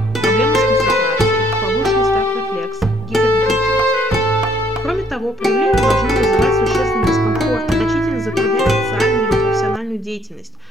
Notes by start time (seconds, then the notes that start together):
Already playing: A1 G4
0.07 darbuka ka
0.15 B4
0.22 A4
0.54 C5
0.80 C5
0.87 B4, darbuka tek
1.18 A1 A4, darbuka dum
1.36 darbuka ka
1.53 darbuka tek
1.67 A4
1.84 G4, darbuka tek
2.48 G4
2.82 A1, darbuka dum
2.99 darbuka ka
3.14 A4
3.45 C5
3.50 C5
3.79 darbuka tek
3.94 B4
4.10 A1 A4, darbuka dum
4.28 darbuka ka
4.43 darbuka tek
4.60 darbuka ka
4.76 darbuka tek
5.40 G4, darbuka ka
5.44 G4
5.66 C5
5.73 A1 B4, darbuka dum
5.78 B4
5.83 C5
5.90 B4
6.05 A4
6.09 A4
6.16 G4 A4
6.23 A4
6.33 F#4
6.38 A1 G4
6.66 G4
6.71 F#4, darbuka tek
6.75 F#4
7.03 A1 E4, darbuka dum
7.07 E4
7.35 D#4, darbuka tek
7.41 D#4
7.52 darbuka ka
7.68 A1 E4, darbuka tek
8.34 G4, darbuka ka
8.40 F#4
8.47 G4
8.59 C5
8.65 A1 B4, darbuka dum
8.70 B4
8.97 A4
9.30 A1 G4